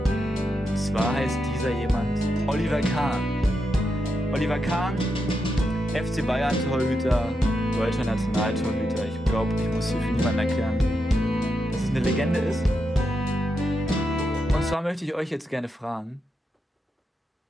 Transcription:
<<
  \new Staff \with { instrumentName = "Steel-string acoustic guitar" } { \time 6/8 \key a \dorian \tempo 4. = 65 <g d' g' b'>8 d'8 b'8 d'8 g'8 b'8 | b'8 d'8 b'8 d'8 e'8 b'8 | <gis b'>8 d'8 b'8 d'8 e'8 b'8 | <a b'>4 b'4 e'8 b'8 |
<a b'>4 b'8 c'8 e'8 b'8 | <a b'>4 b'4 e'8 b'8 | <a b'>4 b'8 c'8 e'8 b'8 | <b g'>8 b8 g'8 b8 d'8 g'8 | }
  \new Staff \with { instrumentName = "Nylon-string guitar" } { \time 6/8 \key a \dorian <g b d' g'>8 d'8 g'8 b8 g'8 b8 | b'8 d'16 e'16 a'16 b'16 d'8 b'8 d'8 | <gis b'>8 e'8 b'8 d'8 b'8 d'8 | <a b'>8 e'8 b'8 c'8 b'4 |
<a b'>8 e'8 b'8 c'8 b'4 | <a b'>8 d'16 e'16 b'8 c'8 b'4 | <a b'>8 e'8 b'8 c'8 a'16 b'16 c'8 | <g b'>8 g'8 b'8 d'8 a'16 b'16 d'8 | }
  \new Staff \with { instrumentName = "Cello" } { \time 6/8 \key a \dorian a4 g8 b4 r8 | gis4 a8 b4 fis8 | gis2 r4 | a4 b8 c'4 c'8 |
b4 g8 a4 r8 | a4 b8 c'4 c'8 | b4 g8 a4 r8 | b4 d'8 e'4 e'8 | }
  \new Staff \with { instrumentName = "Fretless electric bass" } { \clef bass \time 6/8 \key a \dorian g,,4. d,4. | gis,,4. b,,4. | gis,,4. b,,4. | a,,4. e,4. |
a,,4. e,4. | a,,4. e,4. | a,,4. e,4. | g,,4. d,4. | }
  \new DrumStaff \with { instrumentName = "Drums" } \drummode { \time 6/8 <hh bd>8 hh8 hh8 <hh sn>8 hh8 hh8 | <hh bd>8 hh8 hh8 <hh sn>8 hh8 <hh bd>8 | <hh bd>8 hh8 hh8 sn8 sn16 sn16 sn16 sn16 | <hh bd>8 hh8 hh8 <hh sn>8 hh8 <hh bd>8 |
<hh bd>8 hh8 hh8 <hh sn>8 hh8 hh8 | <hh bd>8 hh8 hh8 <hh sn>8 hh8 <hh bd>8 | <hh bd>8 hh8 hh8 <hh sn>8 hh8 <hh bd>8 | <hh bd>8 hh8 hh8 <hh sn>8 hh8 <hh bd>8 | }
>>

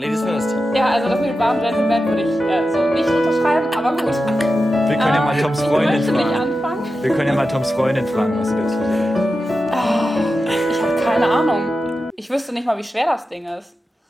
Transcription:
\new Staff \with { instrumentName = "Grand piano" } { \time 6/8 \key a \major \tempo 4. = 59 << { a'8 b'8 cis''8 d''8 e''8 d''8 | cis''8 b'8 d''16 cis''16 b'4. | cis''8 d''8 e''8 fis''8. d''16 cis''8 | b'4. cis''16 d''16 e''16 d''16 cis''16 b'16 |
a'8 b'8 cis''8 d''8 e''8 d''8 | cis''8 b'8 d''16 cis''16 b'4. | } \\ { a16 cis'16 a'16 cis'16 a16 cis'16 fis16 d'16 a'16 d'16 a16 d'16 | e16 e'16 gis'16 e'16 b16 e'16 e16 b16 gis'16 e'16 b16 e'16 | cis16 a16 e'16 a16 cis'16 a16 d16 d'16 a'16 d'16 a16 d'16 | e16 b16 e'16 b16 gis16 b16 e16 gis16 e'16 b16 gis16 b16 |
a16 cis'16 e'16 cis'16 a16 cis'16 fis16 d'16 fis'16 d'16 a16 d'16 | e16 e'16 gis'16 e'16 b16 e'16 e16 b16 gis'16 e'16 b16 e'16 | } >> }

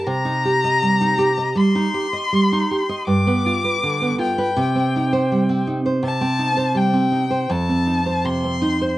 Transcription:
<<
  \new Staff \with { instrumentName = "Violin" } { \time 4/4 \key c \dorian \tempo 4 = 80 bes''2 c'''2 | d'''4. g''2 r8 | a''4 g''4 a''4 c'''4 | }
  \new Staff \with { instrumentName = "Nylon-string guitar" } { \time 4/4 \key c \dorian c16 ees'16 g'16 ees''16 g16 ees'16 g'16 ees''16 g16 ees'16 g'16 ees''16 g16 ees'16 g'16 ees''16 | g,16 b16 f'16 b'16 d16 b16 f'16 b'16 c16 c'16 ees'16 c''16 g16 c'16 ees'16 c''16 | c16 c'16 ees'16 c''16 g16 c'16 ees'16 c''16 f,16 c'16 ees'16 c''16 c16 c'16 ees'16 c''16 | }
>>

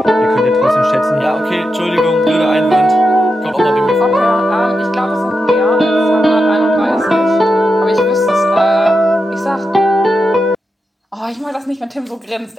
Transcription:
<<
  \new Staff \with { instrumentName = "Clean electric guitar" } { \time 12/8 \key e \minor \tempo 4. = 68 a'8 b'8 dis''2~ dis''16 b'8 dis'8. fis'4 r8 | a'8 b'8 d''2~ d''16 b'8 dis'8. dis'4 r8 | e'8 a'4 b'8 d''8 e''8 e''8 r4 g'8 a'8 b'8 | }
  \new Staff \with { instrumentName = "Tonewheel organ" } { \time 12/8 \key e \minor << { r1. | r1. | <a b c' d' e' f' g' a' b' c'' d''>8 r1 r4. | } \\ { <a dis' b'>1. | <gis f' c''>8 <g e' b'>2~ <g e' b'>8 <a dis' b'>2. | <g e' b'>1. | } >> }
>>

